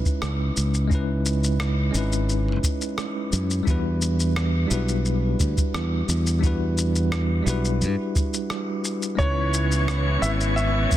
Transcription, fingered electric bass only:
0.22 0.49 C#2 medium
0.57 1.89 C#2 medium
1.95 2.58 G#1 medium
3.33 3.60 F#2 medium
3.67 4.65 E2 medium
4.71 5.34 B1 medium
5.40 5.53 D2 medium
5.74 6.01 E2 medium
6.08 7.40 E2 medium
7.46 7.83 B1 medium
7.81 7.95 G2 medium
9.19 10.16 C#2 medium
10.22 10.85 G#1 medium
10.91 10.96 B1 medium

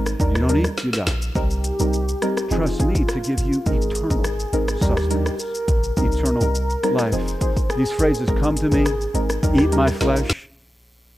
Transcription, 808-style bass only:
0.00 0.15 G#1 medium
0.20 0.67 D#2 loud
1.07 1.30 A#1 medium
1.35 1.72 C2 loud
1.80 2.15 C2 medium
2.51 2.75 F1 loud
3.38 3.50 G1 medium
3.66 4.03 G#1 medium
4.10 4.45 G#1 loud
4.53 4.77 G#1 medium
4.81 5.29 D#2 loud
5.68 5.92 A#1 loud
5.97 6.33 C2 loud
6.41 6.76 C2 loud
7.12 7.36 F1 loud
7.99 8.11 G1 medium
8.28 8.64 G#1 loud
8.72 9.07 G#1 medium
9.14 9.38 G#1 medium
9.43 9.90 D#2 loud
10.01 10.25 A#1 loud

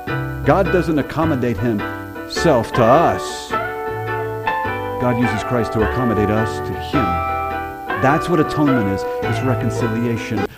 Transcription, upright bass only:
0.07 0.82 C2 loud
1.22 1.34 G2 medium
1.58 2.09 G2 medium
2.37 3.11 D2 loud
3.51 3.62 A1 medium
3.87 4.38 A1 medium
4.65 5.40 G1 loud
5.79 5.91 D2 medium
6.16 6.29 D2 medium
6.36 6.69 F#1 medium
6.74 6.92 E1 medium
6.94 7.68 E1 loud
8.08 8.20 B1 medium
8.44 8.95 B1 medium
9.22 9.97 A1 loud
10.37 10.46 E2 medium

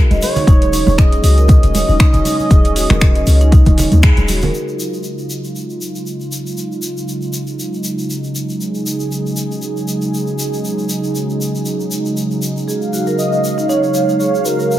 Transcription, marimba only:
0.11 0.21 D#5 medium
0.36 0.42 D#4 medium
0.47 0.55 D#4 loud
0.73 0.86 D#4 medium
0.98 1.11 G#4 medium
1.24 1.31 F#4 medium
1.38 1.49 A#4 medium
1.63 1.73 D#5 medium
1.89 1.95 D#4 medium
2.00 2.08 D#4 loud
2.25 2.38 D#4 medium
2.51 2.63 G#4 medium
2.76 2.84 F#4 medium
2.90 3.01 A#4 medium
3.16 3.26 D#5 medium
3.41 3.47 D#4 medium
3.52 3.60 D#4 loud
3.78 3.91 D#4 medium
4.03 4.16 G#4 medium
4.29 4.36 F#4 medium
4.43 4.53 A#4 medium
12.68 12.80 G#4 medium
12.93 13.01 F#4 medium
13.07 13.18 A#4 medium
13.32 13.43 D#5 medium
13.58 13.64 D#4 medium
13.69 13.77 D#4 medium
13.95 14.07 D#4 medium
14.20 14.33 G#4 medium
14.45 14.53 F#4 medium
14.59 14.70 A#4 medium

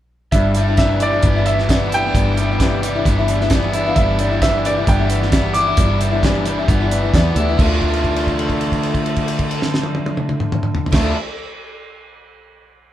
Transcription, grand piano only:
0.32 0.77 E5 medium
0.78 1.02 E5 medium
1.02 1.49 D5 medium
1.46 1.93 E5 medium
1.94 2.80 G5 loud
3.88 3.96 F5 medium
3.96 4.40 E5 medium
4.42 4.66 E5 medium
4.66 4.89 D5 medium
4.88 5.31 G5 medium
5.54 6.87 D6 loud

